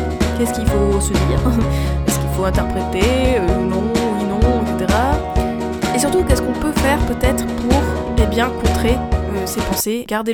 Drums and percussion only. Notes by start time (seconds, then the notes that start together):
0.09 snare
0.21 snare, clap
0.44 snare
0.67 kick, snare
0.91 snare
1.14 snare, clap
1.38 kick, snare
1.61 kick, snare
1.85 snare
2.08 snare, clap
2.32 snare
2.55 kick, snare
2.79 snare
3.02 snare, clap
3.25 kick, snare
3.48 kick, snare
3.72 snare
3.95 snare, clap
4.19 snare
4.42 kick, snare
4.65 snare
4.89 snare, clap
5.12 kick, snare
5.36 kick, snare
5.59 snare
5.71 snare
5.82 snare, clap
6.06 snare
6.30 kick, snare
6.53 snare
6.77 snare, clap
7.00 kick, snare
7.24 kick, snare
7.47 snare
7.59 snare
7.71 snare, clap
7.94 snare
8.17 kick, snare
8.42 snare
8.65 snare, clap
8.88 kick, snare
9.12 kick, snare
9.36 snare
9.48 snare
9.59 snare, clap
9.71 snare